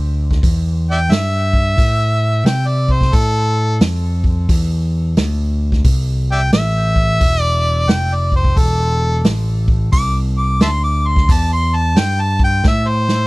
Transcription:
Already playing: picked electric bass D2
0.31 kick, snare
0.43 picked electric bass E2, kick, open hi-hat
0.91 harmonica D5 E5 G5
1.09 picked electric bass G2, harmonica E5, snare, open hi-hat
1.53 kick
1.78 picked electric bass A2, kick, open hi-hat
2.45 picked electric bass C3, harmonica G5, snare, open hi-hat
2.68 harmonica D5
2.88 harmonica C5, kick
3.01 kick, snare
3.13 picked electric bass A2, harmonica A4, kick, open hi-hat
3.81 picked electric bass F2, snare, open hi-hat
4.24 kick
4.49 picked electric bass E2, kick, open hi-hat
5.17 picked electric bass D2, snare, open hi-hat
5.72 kick, snare
5.84 picked electric bass C2, kick, open hi-hat
6.32 harmonica D5 E5 G5
6.52 picked electric bass A1, harmonica E5, snare, open hi-hat
6.96 kick
7.21 picked electric bass E1, kick, open hi-hat
7.41 harmonica D5
7.88 picked electric bass F1, harmonica G5, snare, open hi-hat
8.15 harmonica D5
8.32 kick
8.36 harmonica C5
8.44 kick
8.56 picked electric bass E1, harmonica A4, kick, open hi-hat
9.24 picked electric bass A1, snare, open hi-hat
9.68 kick
9.92 picked electric bass C2, harmonica D6, kick, open hi-hat
10.38 harmonica D6
10.60 picked electric bass D2, harmonica E5 A5 C6, snare, open hi-hat
10.84 harmonica D6
11.07 harmonica C6
11.16 kick, snare
11.29 picked electric bass E2, harmonica A5, kick, open hi-hat
11.53 harmonica C6
11.76 harmonica A5
11.96 picked electric bass G2, harmonica G5, snare, open hi-hat
12.21 harmonica A5
12.39 kick
12.44 harmonica G5
12.64 picked electric bass A2, harmonica E5, kick, snare
12.88 harmonica C5
13.09 snare

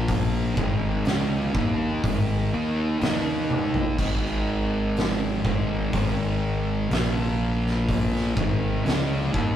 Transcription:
Already playing: fingered electric bass A#1, distorted electric guitar A#2 F3 A#3
0.08 kick, open hi-hat
0.56 fingered electric bass G#1, distorted electric guitar G#2 D#3 G#3, kick
1.05 fingered electric bass C#2, distorted electric guitar C#3 G#3 C#4, snare, open hi-hat
1.55 fingered electric bass D#2, distorted electric guitar D#3 A#3 D#4, kick
2.03 fingered electric bass G#1, distorted electric guitar G#2 D#3 G#3, kick, open hi-hat
2.53 fingered electric bass D#2, distorted electric guitar D#3 A#3 D#4
3.01 fingered electric bass D#2, distorted electric guitar D#3 A#3 D#4, snare, open hi-hat
3.50 high tom
3.74 floor tom
3.98 fingered electric bass G#1, distorted electric guitar G#2 D#3 G#3, kick, open hi-hat, crash
4.25 snare
4.96 snare, open hi-hat
5.45 fingered electric bass G#1, distorted electric guitar G#2 D#3 G#3, kick
5.93 fingered electric bass G#1, distorted electric guitar G#2 D#3 G#3, kick, open hi-hat
6.90 fingered electric bass A#1, distorted electric guitar A#2 F3 A#3, snare, open hi-hat
7.67 snare
7.89 kick, open hi-hat
8.16 snare
8.37 fingered electric bass G#1, distorted electric guitar G#2 D#3 G#3, kick
8.85 fingered electric bass C#2, distorted electric guitar C#3 G#3 C#4, snare, open hi-hat
9.33 fingered electric bass D#2, distorted electric guitar D#3 A#3 D#4, kick

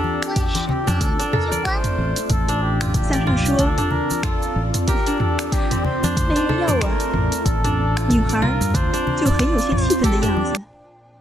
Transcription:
Already playing: ambient pad C4 F4 D5, kora D4 F4 G4, muted trumpet A4
0.04 high conga
0.22 finger snap, closed hi-hat, cabasa
0.36 muted trumpet G4, kick, closed hi-hat, mid tom, cabasa
0.55 kora C4, closed hi-hat, high conga, cabasa
0.69 muted trumpet G4, low conga
0.87 fretless electric bass F2, kora D4, mid tom, high conga, cabasa
1.01 fretless electric bass D2, muted trumpet A4, kick, closed hi-hat, cabasa
1.19 kora D4, closed hi-hat, high bongo, cabasa
1.33 kora A4, muted trumpet A#4, mid tom, low conga
1.51 kora D5, high conga, cabasa
1.65 kora A3, muted trumpet C5, finger snap, kick, closed hi-hat, cabasa
1.84 closed hi-hat, mid tom, cabasa
1.98 fretless electric bass A1
2.16 closed hi-hat, high bongo, cabasa
2.30 fretless electric bass A1, muted trumpet A4, kick, closed hi-hat, mid tom, cabasa
2.48 kora D4, closed hi-hat, cabasa
2.62 muted trumpet G4
2.81 kora F4, finger snap, closed hi-hat, mid tom, cabasa
2.94 fretless electric bass A1, muted trumpet G4, kick, closed hi-hat, low conga, cabasa
3.13 kora D5, closed hi-hat, high conga, cabasa
3.27 kora F4, muted trumpet G4, mid tom, high bongo, low conga
3.45 fretless electric bass C2, cabasa
3.59 fretless electric bass D2, kora D4, muted trumpet A4, kick, closed hi-hat, cabasa
3.78 kora D4, closed hi-hat, mid tom, cabasa
3.91 muted trumpet A#4, high conga, low conga
4.10 high conga, cabasa
4.23 kora F4, muted trumpet A4, finger snap, kick, closed hi-hat, mid tom, cabasa
4.42 cabasa
4.56 fretless electric bass A1
4.74 closed hi-hat, mid tom, high bongo, cabasa
4.88 kora G4, muted trumpet A#4, kick, closed hi-hat, cabasa
5.06 kora D4, closed hi-hat, cabasa
5.20 muted trumpet A4, mid tom, high conga
5.39 finger snap, closed hi-hat, cabasa
5.52 muted trumpet G4, kick, closed hi-hat, cabasa
5.71 kora C4, closed hi-hat, mid tom, high conga, cabasa
5.85 muted trumpet C5, low conga
6.03 fretless electric bass F2, kora D4, high conga, cabasa
6.17 fretless electric bass D2, kick, closed hi-hat, mid tom, cabasa
6.35 kora D4, closed hi-hat, high bongo, cabasa
6.49 kora A4, low conga
6.68 kora D5, mid tom, high conga, cabasa
6.81 kora A3, muted trumpet A#4, finger snap, kick, closed hi-hat, cabasa
7.00 closed hi-hat, cabasa
7.13 fretless electric bass A1, mid tom
7.32 closed hi-hat, high bongo, cabasa
7.45 fretless electric bass A1, muted trumpet A4, kick, closed hi-hat, cabasa
7.64 kora D4, closed hi-hat, mid tom, cabasa
7.97 kora F4, finger snap, closed hi-hat, cabasa
8.10 kick, closed hi-hat, mid tom, low conga, cabasa
8.29 kora D5, closed hi-hat, high conga, cabasa
8.42 fretless electric bass C2, kora F4, muted trumpet A#4, high bongo, low conga
8.61 fretless electric bass G2, mid tom, cabasa
8.74 fretless electric bass D2, kora D4, muted trumpet C5, ambient pad C5, kick, closed hi-hat, mid tom, cabasa
8.93 kora D4, closed hi-hat, cabasa
9.07 high conga, low conga
9.26 muted trumpet D5, mid tom, high conga, cabasa
9.39 kora F4, finger snap, kick, closed hi-hat, cabasa
9.58 cabasa
9.72 fretless electric bass A1, muted trumpet C5, mid tom
9.90 closed hi-hat, high bongo, cabasa
10.04 kora G4, muted trumpet A4, kick, closed hi-hat, cabasa
10.22 kora D4, closed hi-hat, mid tom, cabasa
10.37 muted trumpet D5, high conga

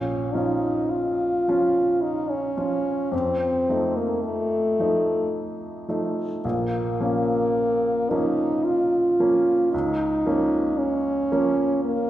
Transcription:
Already playing: grand piano A#1, french horn C#4
0.34 grand piano F3 C#4 F4, french horn D#4
0.90 french horn F4
1.48 grand piano F3 C#4 F4
2.02 french horn D#4
2.31 french horn C#4
2.57 grand piano F3 C#4 F4
3.12 grand piano F2, french horn C4
3.69 grand piano F3 A3 D#4
3.97 french horn A#3
4.24 french horn A3
4.79 grand piano F3 A3 D#4
5.88 grand piano F3 A3 D#4
6.44 grand piano A#1, french horn A#3
7.00 grand piano F3 A#3 C#4
8.10 grand piano F3 A#3 C#4, french horn D#4
8.65 french horn F4
9.19 grand piano F3 A#3 C#4
9.72 grand piano C#2, french horn D#4
10.26 grand piano F3 A#3 C#4
10.78 french horn C#4
11.32 grand piano F3 A#3 C#4
11.85 french horn A#3

